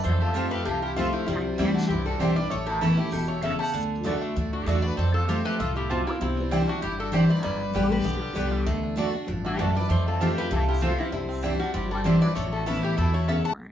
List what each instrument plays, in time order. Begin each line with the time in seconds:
0.04 steel-string acoustic guitar F2, upright bass F2, five-string banjo A3, fiddle A4, resonator guitar played with a steel bar C5
0.20 fiddle F4, five-string banjo G4, resonator guitar played with a steel bar A4
0.34 steel-string acoustic guitar F3 A3 C4 F4, mandolin C4 F4 C5 A5, fiddle C4, five-string banjo F4, resonator guitar played with a steel bar G4
0.51 five-string banjo A3, fiddle G4, resonator guitar played with a steel bar B4
0.65 upright bass C2, steel-string acoustic guitar C3, fiddle F4, five-string banjo G4, resonator guitar played with a steel bar A4
0.82 fiddle E4, five-string banjo F4, resonator guitar played with a steel bar G4
0.96 steel-string acoustic guitar F3 A3 C4 F4, five-string banjo A3, fiddle C4, mandolin C4 F4 C5 A5, resonator guitar played with a steel bar F4
1.13 fiddle C4, resonator guitar played with a steel bar E4, five-string banjo G4
1.26 upright bass C2, steel-string acoustic guitar C3, five-string banjo G3, fiddle C4, resonator guitar played with a steel bar E4
1.44 five-string banjo D4
1.58 upright bass D2, steel-string acoustic guitar E3 G3 D4 E4, five-string banjo G3, mandolin C4 E4 D5 G5
1.74 five-string banjo D3, fiddle D4, resonator guitar played with a steel bar F#4
1.88 upright bass C2, steel-string acoustic guitar G2, five-string banjo C4, fiddle E4, resonator guitar played with a steel bar G4
2.06 five-string banjo G3, fiddle F#4, resonator guitar played with a steel bar A4
2.19 upright bass B1, steel-string acoustic guitar E3 G3 D4 E4, mandolin C4 E4 D5 G5, five-string banjo D4, fiddle G4, resonator guitar played with a steel bar C5
2.36 five-string banjo G3, steel-string acoustic guitar D4 E4, fiddle B4, resonator guitar played with a steel bar D5
2.50 upright bass A1, steel-string acoustic guitar A2, five-string banjo A3, fiddle A4, resonator guitar played with a steel bar C#5
2.66 fiddle F#4, five-string banjo G4, resonator guitar played with a steel bar A4
2.81 steel-string acoustic guitar E3 B3 C#4 E4, mandolin C#4 A4 E5 B5, five-string banjo E4, fiddle E4, resonator guitar played with a steel bar B4
2.97 five-string banjo A3, steel-string acoustic guitar C#4 E4, fiddle E4, resonator guitar played with a steel bar G4
3.12 upright bass E1, steel-string acoustic guitar B2, fiddle E4, five-string banjo G4, resonator guitar played with a steel bar A4
3.28 five-string banjo E4, fiddle A4, resonator guitar played with a steel bar C#5
3.42 steel-string acoustic guitar C#3, five-string banjo A3, mandolin C#4 A4 E5 B5, fiddle C#5, resonator guitar played with a steel bar E5
3.59 five-string banjo G4, fiddle F#5, resonator guitar played with a steel bar A5
3.74 upright bass D2, steel-string acoustic guitar D3, five-string banjo D4
4.04 steel-string acoustic guitar D3 A3 D4 F#4, five-string banjo D3, mandolin A3 F#4 D5 A5
4.22 five-string banjo A3
4.36 upright bass D2, steel-string acoustic guitar A2, five-string banjo D4
4.53 five-string banjo D4, fiddle D4, resonator guitar played with a steel bar F#4
4.66 upright bass E2, steel-string acoustic guitar D3 A3 D4 F#4, mandolin A3 F#4 D5 A5, five-string banjo D4, fiddle F#4, resonator guitar played with a steel bar A4
4.82 five-string banjo D4, steel-string acoustic guitar D4 F#4, fiddle B4, resonator guitar played with a steel bar D5
4.97 upright bass F2, steel-string acoustic guitar F2, five-string banjo C4, fiddle A4, resonator guitar played with a steel bar C5
5.14 fiddle F4, resonator guitar played with a steel bar A4
5.28 steel-string acoustic guitar F3 A3 C4 F4, mandolin C4 F4 C5 A5, fiddle C4, five-string banjo F4, resonator guitar played with a steel bar G4
5.45 five-string banjo A3, fiddle G4, resonator guitar played with a steel bar B4
5.60 upright bass C2, steel-string acoustic guitar A2, five-string banjo F4, fiddle F4, resonator guitar played with a steel bar A4
5.76 five-string banjo A3, fiddle E4, resonator guitar played with a steel bar G4
5.89 steel-string acoustic guitar B2, mandolin C4 F4 C5 A5, five-string banjo C4, fiddle C4, resonator guitar played with a steel bar F4
6.07 fiddle C4, resonator guitar played with a steel bar E4, five-string banjo F4
6.21 upright bass C2, steel-string acoustic guitar C3, fiddle C4, five-string banjo C4, resonator guitar played with a steel bar E4
6.37 five-string banjo D4
6.51 five-string banjo D3, steel-string acoustic guitar E3 G3 D4 E4, mandolin C4 E4 D5 G5
6.67 five-string banjo G3, fiddle D4, steel-string acoustic guitar D4 E4, resonator guitar played with a steel bar F#4
6.82 upright bass G1, steel-string acoustic guitar G2, fiddle E4, five-string banjo G4, resonator guitar played with a steel bar G4
6.99 five-string banjo D4, fiddle F#4, resonator guitar played with a steel bar A4
7.12 steel-string acoustic guitar E3 G3 D4 E4, mandolin C4 E4 D5 G5, five-string banjo G4, fiddle G4, resonator guitar played with a steel bar C5
7.29 five-string banjo C4, steel-string acoustic guitar D4 E4, fiddle B4, resonator guitar played with a steel bar D5
7.43 upright bass G1, steel-string acoustic guitar G2, five-string banjo G3, fiddle B4, resonator guitar played with a steel bar D5
7.73 upright bass A1, steel-string acoustic guitar D3 G3 B3 G4, five-string banjo G3, mandolin B3 G4 D5 G5
7.91 five-string banjo D3, fiddle G4, resonator guitar played with a steel bar B4
8.04 upright bass B1, steel-string acoustic guitar D3, five-string banjo B3
8.22 five-string banjo G3
8.35 upright bass C2, steel-string acoustic guitar D3 G3 B3 G4, mandolin B3 G4 D5 G5, five-string banjo D4
8.52 five-string banjo G3
8.66 upright bass D2, steel-string acoustic guitar D3, five-string banjo A3
8.83 five-string banjo D4
8.96 steel-string acoustic guitar D3 A3 D4 F#4, mandolin A3 F#4 D5 A5, five-string banjo D4
9.13 five-string banjo D4, steel-string acoustic guitar D4 F#4
9.28 upright bass A1, steel-string acoustic guitar G2, five-string banjo D4
9.45 five-string banjo A3, fiddle D4, resonator guitar played with a steel bar F#4
9.59 steel-string acoustic guitar F#2, mandolin A3 F#4 D5 A5, five-string banjo D4, fiddle F#4, resonator guitar played with a steel bar A4
9.75 five-string banjo D4, fiddle B4, resonator guitar played with a steel bar D5
9.89 upright bass F2, steel-string acoustic guitar F2, five-string banjo A3, fiddle A4, resonator guitar played with a steel bar C5
10.06 five-string banjo C4, fiddle F4, resonator guitar played with a steel bar A4
10.20 steel-string acoustic guitar F3 A3 C4 F4, mandolin C4 F4 C5 A5, fiddle C4, five-string banjo F4, resonator guitar played with a steel bar G4
10.36 fiddle G4, five-string banjo G4, resonator guitar played with a steel bar B4
10.51 upright bass C2, steel-string acoustic guitar C3, five-string banjo A3, fiddle F4, resonator guitar played with a steel bar A4
10.68 fiddle E4, five-string banjo F4, resonator guitar played with a steel bar G4
10.81 steel-string acoustic guitar F3 A3 C4 F4, mandolin C4 F4 C5 A5, fiddle C4, resonator guitar played with a steel bar F4, five-string banjo G4
10.98 five-string banjo C4, fiddle C4, steel-string acoustic guitar C4 F4, resonator guitar played with a steel bar E4
11.12 upright bass C2, steel-string acoustic guitar C3, five-string banjo D3, fiddle C4, resonator guitar played with a steel bar E4
11.29 five-string banjo C4
11.42 steel-string acoustic guitar E3 G3 D4 E4, mandolin C4 E4 D5 G5, five-string banjo D4
11.59 five-string banjo G3, fiddle D4, steel-string acoustic guitar E4, resonator guitar played with a steel bar F#4
11.74 upright bass G1, steel-string acoustic guitar G2, five-string banjo C4, fiddle E4, resonator guitar played with a steel bar G4
11.91 five-string banjo D4, fiddle F#4, resonator guitar played with a steel bar A4
12.04 steel-string acoustic guitar E3 G3 D4 E4, five-string banjo G3, mandolin C4 E4 D5 G5, fiddle G4, resonator guitar played with a steel bar C5
12.21 five-string banjo C4, steel-string acoustic guitar D4 E4, fiddle B4, resonator guitar played with a steel bar D5
12.35 upright bass A1, steel-string acoustic guitar A2, five-string banjo A3, fiddle A4, resonator guitar played with a steel bar C#5
12.52 five-string banjo E4, fiddle F#4, resonator guitar played with a steel bar A4
12.66 steel-string acoustic guitar E3 B3 C#4 E4, five-string banjo A3, mandolin C#4 A4 E5 B5, fiddle E4, resonator guitar played with a steel bar B4
12.83 fiddle E4, five-string banjo G4, resonator guitar played with a steel bar G4
12.97 upright bass E2, steel-string acoustic guitar B2, five-string banjo E4, fiddle E4, resonator guitar played with a steel bar A4
13.14 five-string banjo A3, fiddle A4, resonator guitar played with a steel bar C#5
13.27 steel-string acoustic guitar C#3, five-string banjo B3, mandolin C#4 A4 E5 B5, fiddle C#5, resonator guitar played with a steel bar E5
13.44 five-string banjo E4, fiddle F#5, resonator guitar played with a steel bar A5